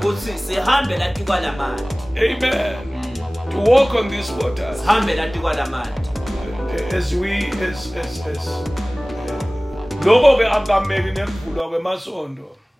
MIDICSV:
0, 0, Header, 1, 4, 480
1, 0, Start_track
1, 0, Tempo, 625000
1, 1463, Time_signature, 4, 2, 24, 8
1, 8910, End_track
2, 0, Start_track
2, 0, Title_t, "Tine electric piano"
2, 0, Program_c, 0, 4
2, 1221, Note_on_c, 0, 62, 86
2, 1221, Note_on_c, 0, 66, 83
2, 1221, Note_on_c, 0, 67, 82
2, 1221, Note_on_c, 0, 71, 95
2, 1379, Note_off_c, 0, 62, 0
2, 1379, Note_off_c, 0, 66, 0
2, 1379, Note_off_c, 0, 67, 0
2, 1379, Note_off_c, 0, 71, 0
2, 1847, Note_on_c, 0, 60, 71
2, 1847, Note_on_c, 0, 71, 82
2, 1848, Note_on_c, 0, 64, 67
2, 1848, Note_on_c, 0, 67, 66
2, 2058, Note_off_c, 0, 60, 0
2, 2058, Note_off_c, 0, 64, 0
2, 2058, Note_off_c, 0, 67, 0
2, 2058, Note_off_c, 0, 71, 0
2, 2663, Note_on_c, 0, 60, 89
2, 2663, Note_on_c, 0, 64, 79
2, 2663, Note_on_c, 0, 67, 80
2, 2663, Note_on_c, 0, 71, 92
2, 2883, Note_off_c, 0, 60, 0
2, 2883, Note_off_c, 0, 64, 0
2, 2883, Note_off_c, 0, 67, 0
2, 2883, Note_off_c, 0, 71, 0
2, 3047, Note_on_c, 0, 67, 73
2, 3048, Note_on_c, 0, 60, 82
2, 3048, Note_on_c, 0, 64, 78
2, 3048, Note_on_c, 0, 72, 94
2, 3253, Note_off_c, 0, 60, 0
2, 3253, Note_off_c, 0, 64, 0
2, 3253, Note_off_c, 0, 67, 0
2, 3254, Note_off_c, 0, 72, 0
2, 3287, Note_on_c, 0, 60, 90
2, 3287, Note_on_c, 0, 64, 83
2, 3287, Note_on_c, 0, 67, 85
2, 3287, Note_on_c, 0, 69, 102
2, 3733, Note_off_c, 0, 60, 0
2, 3733, Note_off_c, 0, 64, 0
2, 3733, Note_off_c, 0, 67, 0
2, 3733, Note_off_c, 0, 69, 0
2, 3766, Note_on_c, 0, 64, 68
2, 3767, Note_on_c, 0, 60, 76
2, 3767, Note_on_c, 0, 67, 69
2, 3768, Note_on_c, 0, 69, 85
2, 3879, Note_off_c, 0, 60, 0
2, 3879, Note_off_c, 0, 64, 0
2, 3879, Note_off_c, 0, 67, 0
2, 3880, Note_off_c, 0, 69, 0
2, 4726, Note_on_c, 0, 72, 97
2, 4727, Note_on_c, 0, 60, 91
2, 4727, Note_on_c, 0, 64, 85
2, 4727, Note_on_c, 0, 67, 83
2, 4937, Note_off_c, 0, 67, 0
2, 4937, Note_off_c, 0, 72, 0
2, 4938, Note_off_c, 0, 60, 0
2, 4938, Note_off_c, 0, 64, 0
2, 5062, Note_on_c, 0, 60, 94
2, 5062, Note_on_c, 0, 64, 87
2, 5062, Note_on_c, 0, 67, 85
2, 5062, Note_on_c, 0, 71, 104
2, 5283, Note_off_c, 0, 60, 0
2, 5283, Note_off_c, 0, 64, 0
2, 5283, Note_off_c, 0, 67, 0
2, 5283, Note_off_c, 0, 71, 0
2, 5689, Note_on_c, 0, 62, 74
2, 5689, Note_on_c, 0, 66, 67
2, 5689, Note_on_c, 0, 69, 66
2, 5689, Note_on_c, 0, 71, 81
2, 5899, Note_off_c, 0, 62, 0
2, 5899, Note_off_c, 0, 66, 0
2, 5899, Note_off_c, 0, 69, 0
2, 5899, Note_off_c, 0, 71, 0
2, 6502, Note_on_c, 0, 62, 86
2, 6502, Note_on_c, 0, 66, 82
2, 6503, Note_on_c, 0, 69, 78
2, 6503, Note_on_c, 0, 71, 96
2, 6723, Note_off_c, 0, 62, 0
2, 6723, Note_off_c, 0, 66, 0
2, 6723, Note_off_c, 0, 69, 0
2, 6723, Note_off_c, 0, 71, 0
2, 6888, Note_on_c, 0, 62, 82
2, 6888, Note_on_c, 0, 66, 74
2, 6888, Note_on_c, 0, 69, 73
2, 6888, Note_on_c, 0, 74, 93
2, 7093, Note_off_c, 0, 66, 0
2, 7093, Note_off_c, 0, 74, 0
2, 7094, Note_off_c, 0, 62, 0
2, 7094, Note_off_c, 0, 69, 0
2, 7127, Note_on_c, 0, 62, 89
2, 7128, Note_on_c, 0, 66, 83
2, 7128, Note_on_c, 0, 67, 83
2, 7128, Note_on_c, 0, 69, 99
2, 7573, Note_off_c, 0, 62, 0
2, 7573, Note_off_c, 0, 66, 0
2, 7573, Note_off_c, 0, 67, 0
2, 7573, Note_off_c, 0, 69, 0
2, 7608, Note_on_c, 0, 62, 75
2, 7608, Note_on_c, 0, 66, 69
2, 7608, Note_on_c, 0, 67, 69
2, 7608, Note_on_c, 0, 71, 85
2, 7720, Note_off_c, 0, 62, 0
2, 7720, Note_off_c, 0, 66, 0
2, 7720, Note_off_c, 0, 67, 0
2, 7720, Note_off_c, 0, 71, 0
2, 8910, End_track
3, 0, Start_track
3, 0, Title_t, "Wobble bass"
3, 0, Program_c, 1, 39
3, 0, Note_on_c, 1, 43, 95
3, 144, Note_off_c, 1, 43, 0
3, 167, Note_on_c, 1, 31, 91
3, 624, Note_off_c, 1, 31, 0
3, 647, Note_on_c, 1, 43, 95
3, 865, Note_off_c, 1, 43, 0
3, 1126, Note_on_c, 1, 31, 92
3, 1344, Note_off_c, 1, 31, 0
3, 1368, Note_on_c, 1, 31, 91
3, 1448, Note_off_c, 1, 31, 0
3, 1461, Note_on_c, 1, 36, 90
3, 1687, Note_off_c, 1, 36, 0
3, 1702, Note_on_c, 1, 36, 94
3, 1928, Note_off_c, 1, 36, 0
3, 1944, Note_on_c, 1, 36, 94
3, 2168, Note_off_c, 1, 36, 0
3, 2184, Note_on_c, 1, 36, 94
3, 2408, Note_off_c, 1, 36, 0
3, 2425, Note_on_c, 1, 40, 97
3, 2787, Note_off_c, 1, 40, 0
3, 2808, Note_on_c, 1, 36, 98
3, 3127, Note_off_c, 1, 36, 0
3, 3145, Note_on_c, 1, 36, 93
3, 3369, Note_off_c, 1, 36, 0
3, 3623, Note_on_c, 1, 33, 96
3, 3746, Note_off_c, 1, 33, 0
3, 3768, Note_on_c, 1, 33, 93
3, 3985, Note_off_c, 1, 33, 0
3, 4010, Note_on_c, 1, 33, 94
3, 4226, Note_off_c, 1, 33, 0
3, 4249, Note_on_c, 1, 36, 92
3, 4466, Note_off_c, 1, 36, 0
3, 4489, Note_on_c, 1, 31, 95
3, 4946, Note_off_c, 1, 31, 0
3, 4969, Note_on_c, 1, 33, 94
3, 5186, Note_off_c, 1, 33, 0
3, 5209, Note_on_c, 1, 33, 93
3, 5288, Note_off_c, 1, 33, 0
3, 5302, Note_on_c, 1, 35, 90
3, 5528, Note_off_c, 1, 35, 0
3, 5546, Note_on_c, 1, 35, 93
3, 5769, Note_off_c, 1, 35, 0
3, 5786, Note_on_c, 1, 35, 95
3, 6009, Note_off_c, 1, 35, 0
3, 6025, Note_on_c, 1, 35, 93
3, 6249, Note_off_c, 1, 35, 0
3, 6263, Note_on_c, 1, 40, 94
3, 6626, Note_off_c, 1, 40, 0
3, 6649, Note_on_c, 1, 35, 96
3, 6968, Note_off_c, 1, 35, 0
3, 6985, Note_on_c, 1, 35, 93
3, 7209, Note_off_c, 1, 35, 0
3, 7464, Note_on_c, 1, 31, 92
3, 7586, Note_off_c, 1, 31, 0
3, 7610, Note_on_c, 1, 43, 96
3, 7826, Note_off_c, 1, 43, 0
3, 7850, Note_on_c, 1, 31, 91
3, 8306, Note_off_c, 1, 31, 0
3, 8331, Note_on_c, 1, 43, 92
3, 8547, Note_off_c, 1, 43, 0
3, 8811, Note_on_c, 1, 31, 93
3, 8910, Note_off_c, 1, 31, 0
3, 8910, End_track
4, 0, Start_track
4, 0, Title_t, "Drums"
4, 22, Note_on_c, 9, 38, 116
4, 22, Note_on_c, 9, 42, 65
4, 99, Note_off_c, 9, 38, 0
4, 99, Note_off_c, 9, 42, 0
4, 409, Note_on_c, 9, 40, 38
4, 409, Note_on_c, 9, 42, 54
4, 486, Note_off_c, 9, 40, 0
4, 486, Note_off_c, 9, 42, 0
4, 503, Note_on_c, 9, 42, 65
4, 579, Note_off_c, 9, 42, 0
4, 648, Note_on_c, 9, 42, 35
4, 725, Note_off_c, 9, 42, 0
4, 741, Note_on_c, 9, 36, 104
4, 818, Note_off_c, 9, 36, 0
4, 887, Note_on_c, 9, 36, 102
4, 888, Note_on_c, 9, 42, 54
4, 964, Note_off_c, 9, 36, 0
4, 964, Note_off_c, 9, 42, 0
4, 983, Note_on_c, 9, 38, 115
4, 983, Note_on_c, 9, 42, 65
4, 1060, Note_off_c, 9, 38, 0
4, 1060, Note_off_c, 9, 42, 0
4, 1368, Note_on_c, 9, 42, 53
4, 1445, Note_off_c, 9, 42, 0
4, 1461, Note_on_c, 9, 36, 116
4, 1462, Note_on_c, 9, 42, 64
4, 1538, Note_off_c, 9, 36, 0
4, 1539, Note_off_c, 9, 42, 0
4, 1848, Note_on_c, 9, 40, 37
4, 1848, Note_on_c, 9, 42, 50
4, 1925, Note_off_c, 9, 40, 0
4, 1925, Note_off_c, 9, 42, 0
4, 1942, Note_on_c, 9, 38, 120
4, 1942, Note_on_c, 9, 42, 66
4, 2019, Note_off_c, 9, 38, 0
4, 2019, Note_off_c, 9, 42, 0
4, 2329, Note_on_c, 9, 40, 37
4, 2329, Note_on_c, 9, 42, 51
4, 2406, Note_off_c, 9, 40, 0
4, 2406, Note_off_c, 9, 42, 0
4, 2422, Note_on_c, 9, 42, 62
4, 2499, Note_off_c, 9, 42, 0
4, 2569, Note_on_c, 9, 42, 36
4, 2645, Note_off_c, 9, 42, 0
4, 2808, Note_on_c, 9, 36, 107
4, 2808, Note_on_c, 9, 42, 55
4, 2885, Note_off_c, 9, 36, 0
4, 2885, Note_off_c, 9, 42, 0
4, 2902, Note_on_c, 9, 38, 117
4, 2902, Note_on_c, 9, 42, 64
4, 2978, Note_off_c, 9, 38, 0
4, 2978, Note_off_c, 9, 42, 0
4, 3143, Note_on_c, 9, 40, 35
4, 3219, Note_off_c, 9, 40, 0
4, 3288, Note_on_c, 9, 42, 53
4, 3365, Note_off_c, 9, 42, 0
4, 3382, Note_on_c, 9, 36, 118
4, 3384, Note_on_c, 9, 42, 64
4, 3459, Note_off_c, 9, 36, 0
4, 3461, Note_off_c, 9, 42, 0
4, 3769, Note_on_c, 9, 40, 35
4, 3769, Note_on_c, 9, 42, 50
4, 3846, Note_off_c, 9, 40, 0
4, 3846, Note_off_c, 9, 42, 0
4, 3863, Note_on_c, 9, 38, 118
4, 3863, Note_on_c, 9, 42, 61
4, 3940, Note_off_c, 9, 38, 0
4, 3940, Note_off_c, 9, 42, 0
4, 4102, Note_on_c, 9, 36, 62
4, 4178, Note_off_c, 9, 36, 0
4, 4249, Note_on_c, 9, 40, 36
4, 4249, Note_on_c, 9, 42, 50
4, 4326, Note_off_c, 9, 40, 0
4, 4326, Note_off_c, 9, 42, 0
4, 4343, Note_on_c, 9, 42, 61
4, 4419, Note_off_c, 9, 42, 0
4, 4488, Note_on_c, 9, 42, 34
4, 4565, Note_off_c, 9, 42, 0
4, 4582, Note_on_c, 9, 36, 103
4, 4659, Note_off_c, 9, 36, 0
4, 4728, Note_on_c, 9, 36, 102
4, 4728, Note_on_c, 9, 42, 51
4, 4804, Note_off_c, 9, 36, 0
4, 4805, Note_off_c, 9, 42, 0
4, 4821, Note_on_c, 9, 38, 118
4, 4821, Note_on_c, 9, 42, 61
4, 4898, Note_off_c, 9, 38, 0
4, 4898, Note_off_c, 9, 42, 0
4, 5208, Note_on_c, 9, 42, 50
4, 5285, Note_off_c, 9, 42, 0
4, 5302, Note_on_c, 9, 36, 116
4, 5303, Note_on_c, 9, 42, 62
4, 5379, Note_off_c, 9, 36, 0
4, 5380, Note_off_c, 9, 42, 0
4, 5689, Note_on_c, 9, 40, 35
4, 5689, Note_on_c, 9, 42, 49
4, 5766, Note_off_c, 9, 40, 0
4, 5766, Note_off_c, 9, 42, 0
4, 5783, Note_on_c, 9, 38, 114
4, 5783, Note_on_c, 9, 42, 62
4, 5860, Note_off_c, 9, 38, 0
4, 5860, Note_off_c, 9, 42, 0
4, 6170, Note_on_c, 9, 40, 37
4, 6170, Note_on_c, 9, 42, 50
4, 6246, Note_off_c, 9, 40, 0
4, 6246, Note_off_c, 9, 42, 0
4, 6263, Note_on_c, 9, 42, 60
4, 6340, Note_off_c, 9, 42, 0
4, 6410, Note_on_c, 9, 42, 33
4, 6487, Note_off_c, 9, 42, 0
4, 6649, Note_on_c, 9, 36, 102
4, 6649, Note_on_c, 9, 42, 51
4, 6725, Note_off_c, 9, 36, 0
4, 6726, Note_off_c, 9, 42, 0
4, 6742, Note_on_c, 9, 38, 114
4, 6742, Note_on_c, 9, 42, 62
4, 6819, Note_off_c, 9, 38, 0
4, 6819, Note_off_c, 9, 42, 0
4, 6983, Note_on_c, 9, 40, 35
4, 7059, Note_off_c, 9, 40, 0
4, 7128, Note_on_c, 9, 42, 49
4, 7205, Note_off_c, 9, 42, 0
4, 7222, Note_on_c, 9, 42, 60
4, 7223, Note_on_c, 9, 36, 108
4, 7299, Note_off_c, 9, 42, 0
4, 7300, Note_off_c, 9, 36, 0
4, 7610, Note_on_c, 9, 40, 37
4, 7610, Note_on_c, 9, 42, 49
4, 7686, Note_off_c, 9, 40, 0
4, 7686, Note_off_c, 9, 42, 0
4, 7704, Note_on_c, 9, 38, 108
4, 7704, Note_on_c, 9, 42, 61
4, 7780, Note_off_c, 9, 38, 0
4, 7780, Note_off_c, 9, 42, 0
4, 8090, Note_on_c, 9, 40, 38
4, 8090, Note_on_c, 9, 42, 48
4, 8167, Note_off_c, 9, 40, 0
4, 8167, Note_off_c, 9, 42, 0
4, 8184, Note_on_c, 9, 42, 61
4, 8261, Note_off_c, 9, 42, 0
4, 8330, Note_on_c, 9, 42, 32
4, 8407, Note_off_c, 9, 42, 0
4, 8423, Note_on_c, 9, 36, 97
4, 8500, Note_off_c, 9, 36, 0
4, 8569, Note_on_c, 9, 36, 97
4, 8570, Note_on_c, 9, 42, 50
4, 8646, Note_off_c, 9, 36, 0
4, 8647, Note_off_c, 9, 42, 0
4, 8664, Note_on_c, 9, 38, 113
4, 8741, Note_off_c, 9, 38, 0
4, 8910, End_track
0, 0, End_of_file